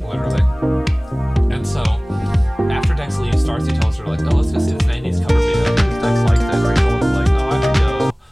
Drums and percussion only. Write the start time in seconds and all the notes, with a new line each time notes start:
0.38 kick
0.87 finger snap, kick
1.36 kick
1.85 finger snap, kick
2.34 kick
2.83 finger snap, kick
3.33 kick, closed hi-hat
3.45 closed hi-hat
3.70 finger snap, closed hi-hat
3.82 finger snap, kick, closed hi-hat
3.94 closed hi-hat
4.19 closed hi-hat
4.31 kick, closed hi-hat
4.43 closed hi-hat
4.68 closed hi-hat
4.80 finger snap, kick, closed hi-hat
4.93 closed hi-hat
5.17 closed hi-hat
5.29 kick, closed hi-hat, crash, shaker
5.42 shaker
5.54 open hi-hat, shaker
5.66 clap, shaker
5.78 kick, snare, clap, closed hi-hat, shaker
5.91 shaker
6.03 open hi-hat, shaker
6.15 shaker
6.27 kick, closed hi-hat, shaker
6.40 shaker
6.52 open hi-hat, shaker
6.65 shaker
6.76 kick, snare, clap, closed hi-hat, shaker
6.89 shaker
7.01 open hi-hat, shaker
7.13 shaker
7.26 kick, closed hi-hat, shaker
7.38 shaker
7.51 open hi-hat, shaker
7.63 clap, shaker
7.75 kick, snare, clap, closed hi-hat, shaker
7.87 shaker
8.00 open hi-hat, shaker